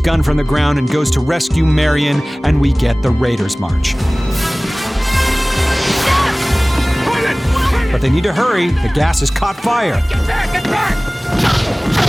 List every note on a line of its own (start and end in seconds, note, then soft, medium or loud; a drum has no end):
0.00 0.21 F1 loud
0.00 0.31 G3 medium
0.00 2.23 A#3 medium
0.00 0.27 D4 medium
0.00 0.36 F4 medium
0.00 1.21 A4 loud
0.00 1.46 C6 loud
0.14 kick loud
0.14 closed hi-hat soft
0.23 0.52 D1 loud
0.23 0.53 F3 loud
0.23 0.55 C4 medium
0.23 0.55 G4 loud
0.23 closed hi-hat medium
0.23 maracas medium
0.27 0.55 D4 medium
0.27 0.55 E4 medium
0.46 snare soft
0.54 1.56 F3 loud
0.54 1.51 C4 medium
0.54 kick loud
0.54 closed hi-hat medium
0.54 maracas medium
0.58 1.53 D4 medium
0.58 1.51 E4 medium
0.58 2.93 G4 loud
0.76 closed hi-hat soft
0.87 snare loud
0.87 closed hi-hat loud
0.87 maracas medium
1.07 kick loud
1.19 closed hi-hat medium
1.19 maracas soft
1.39 closed hi-hat soft
1.50 1.93 C2 loud
1.50 1.97 G3 medium
1.50 1.97 C4 medium
1.50 1.97 D4 medium
1.50 1.97 E4 medium
1.50 1.97 A#4 loud
1.50 2.10 E6 loud
1.50 kick loud
1.50 closed hi-hat medium
1.50 maracas medium
1.70 closed hi-hat soft
1.82 2.07 E4 medium
1.82 2.07 G4 medium
1.82 2.07 A#4 medium
1.82 closed hi-hat medium
1.82 maracas medium
1.98 2.71 G3 medium
1.98 2.77 C4 medium
1.98 4.02 D4 medium
1.98 2.80 A#4 loud
2.02 2.80 E4 medium
2.02 snare soft
2.02 closed hi-hat soft
2.13 2.29 E4 medium
2.13 2.29 G4 medium
2.13 2.29 C5 loud
2.13 2.42 D6 medium
2.13 snare loud
2.13 closed hi-hat loud
2.13 maracas medium
2.32 closed hi-hat soft
2.44 2.71 A#1 loud
2.44 2.69 E4 medium
2.44 2.69 G4 medium
2.44 2.69 A#4 medium
2.44 3.97 C6 loud
2.44 kick loud
2.44 closed hi-hat medium
2.44 maracas medium
2.64 kick loud
2.64 closed hi-hat soft
2.71 3.02 G3 loud
2.71 3.04 A3 medium
2.75 3.02 A1 loud
2.75 2.92 C4 medium
2.75 3.04 C4 medium
2.75 2.92 E4 medium
2.75 3.05 A4 loud
2.75 2.92 A4 loud
2.75 closed hi-hat medium
2.75 maracas medium
2.80 3.04 E4 medium
3.02 3.97 G3 medium
3.02 3.65 A3 medium
3.02 3.65 A4 medium
3.06 3.65 C4 medium
3.06 3.32 C4 medium
3.06 3.32 E4 medium
3.06 3.65 E4 medium
3.06 3.32 G4 medium
3.06 kick medium
3.06 closed hi-hat medium
3.06 maracas medium
3.26 closed hi-hat soft
3.37 snare loud
3.37 closed hi-hat loud
3.37 maracas medium
3.57 closed hi-hat soft
3.69 3.96 F#1 medium
3.69 kick medium
3.69 closed hi-hat medium
3.69 maracas soft
3.89 closed hi-hat soft
3.98 4.43 G1 loud
3.98 5.31 G3 loud
3.98 7.22 A#3 medium
3.98 6.21 A4 loud
3.98 4.59 E6 loud
3.98 kick loud
3.98 closed hi-hat medium
3.98 maracas medium
4.02 5.27 D4 medium
4.02 5.32 F4 medium
4.20 closed hi-hat soft
4.32 closed hi-hat medium
4.32 maracas medium
4.52 closed hi-hat soft
4.63 4.92 D6 medium
4.63 snare loud
4.63 closed hi-hat loud
4.63 maracas medium
4.82 closed hi-hat soft
4.94 5.21 F1 loud
4.94 6.47 C6 medium
4.94 closed hi-hat medium
4.94 maracas medium
5.14 kick loud
5.14 closed hi-hat soft
5.24 5.52 D1 loud
5.24 5.54 F3 loud
5.24 5.55 C4 medium
5.24 5.55 D4 medium
5.24 5.55 E4 medium
5.24 5.55 G4 loud
5.24 closed hi-hat loud
5.24 maracas medium
5.55 6.56 F3 loud
5.55 6.51 C4 medium
5.55 6.53 D4 medium
5.55 7.93 G4 loud
5.55 kick medium
5.55 closed hi-hat medium
5.55 maracas medium
5.60 6.51 E4 medium
5.76 closed hi-hat soft
5.87 snare loud
5.87 closed hi-hat medium
5.87 maracas medium
6.07 kick loud
6.07 closed hi-hat soft
6.19 closed hi-hat medium
6.19 maracas soft
6.39 closed hi-hat soft
6.49 6.93 C2 loud
6.49 6.98 G3 medium
6.49 6.97 C4 medium
6.49 6.97 E4 medium
6.49 6.97 A#4 loud
6.49 7.10 E6 loud
6.49 kick loud
6.49 closed hi-hat medium
6.49 maracas medium
6.54 6.97 D4 medium
6.70 closed hi-hat soft
6.81 7.07 E4 medium
6.81 7.07 G4 medium
6.81 7.07 C5 medium
6.81 closed hi-hat medium
6.81 maracas medium
6.98 7.71 G3 medium
6.98 7.76 C4 medium
6.98 9.81 D4 medium
6.98 7.79 E4 medium
6.98 7.80 A#4 loud
6.98 closed hi-hat soft
7.02 snare soft
7.12 7.28 G4 medium
7.12 7.28 A#4 medium
7.12 7.28 D5 loud
7.12 7.41 D6 medium
7.12 snare loud
7.12 closed hi-hat loud
7.12 maracas medium
7.32 closed hi-hat soft
7.44 7.71 A#1 medium
7.44 7.70 E4 medium
7.44 7.70 G4 medium
7.44 7.70 C5 medium
7.44 8.97 C6 medium
7.44 kick loud
7.44 closed hi-hat medium
7.44 maracas medium
7.64 kick loud
7.64 closed hi-hat soft
7.72 8.01 G3 loud
7.72 8.04 A3 medium
7.72 7.91 G4 medium
7.72 7.91 A4 medium
7.72 7.91 C5 medium
7.72 closed hi-hat medium
7.72 maracas medium
7.76 8.02 A1 loud
7.76 8.04 C4 medium
7.76 8.04 E4 medium
7.76 8.05 A4 loud
8.01 9.06 G3 medium
8.01 8.65 A3 medium
8.06 8.65 C4 medium
8.06 8.32 C4 medium
8.06 8.32 E4 medium
8.06 8.65 E4 medium
8.06 8.65 A4 loud
8.06 8.32 A4 medium
8.06 kick medium
8.06 closed hi-hat medium
8.06 maracas medium
8.26 closed hi-hat soft
8.37 snare loud
8.37 closed hi-hat loud
8.37 maracas medium
8.57 closed hi-hat soft
8.69 8.96 F#1 medium
8.69 kick medium
8.69 closed hi-hat medium
8.69 maracas soft
8.89 closed hi-hat soft
9.00 9.43 G1 loud
9.00 9.60 E6 loud
9.00 kick loud
9.00 closed hi-hat medium
9.00 maracas medium
9.32 closed hi-hat medium
9.32 maracas medium
9.52 closed hi-hat soft
9.62 9.91 D6 medium
9.62 snare loud
9.62 closed hi-hat loud
9.62 maracas medium
9.82 closed hi-hat soft
9.94 10.28 F1 loud
9.94 11.20 C6 loud
9.94 kick loud
9.94 closed hi-hat medium
9.94 maracas medium
10.14 kick loud
10.14 closed hi-hat soft
10.25 10.52 D1 loud
10.25 closed hi-hat medium
10.25 maracas medium
10.46 snare soft
10.56 closed hi-hat medium
10.56 maracas medium
10.76 closed hi-hat soft
10.87 11.05 D1 loud
10.87 snare loud
10.87 closed hi-hat medium
10.87 maracas medium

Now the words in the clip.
gun from the ground and goes to rescue Marion, and we get the Raiders March. But they need to hurry, the gas has caught fire.